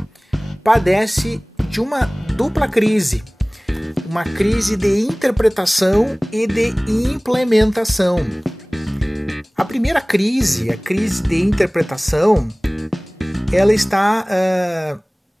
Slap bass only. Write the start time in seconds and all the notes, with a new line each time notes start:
0.33 G1
0.76 G1
1.18 G1
1.59 G1
2.02 G1
2.29 C2
2.57 C2
3.69 D#2
4.25 D#2
4.39 B1
4.53 C2
4.82 C2
5.93 D#2
6.49 D#2
6.63 B1
6.77 C2
7.05 C2
8.17 D#2
8.73 D#2
8.86 C#2
9.02 D2
9.28 D2
10.41 F2
10.97 F2
11.10 B1
11.25 C2
11.53 C2
12.64 D#2
13.20 D#2
13.34 B1
13.48 C2
13.76 C2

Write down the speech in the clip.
padece de uma dupla crise. Uma crise de interpretação e de implementação. A primeira crise, a crise de interpretação, ela está uh,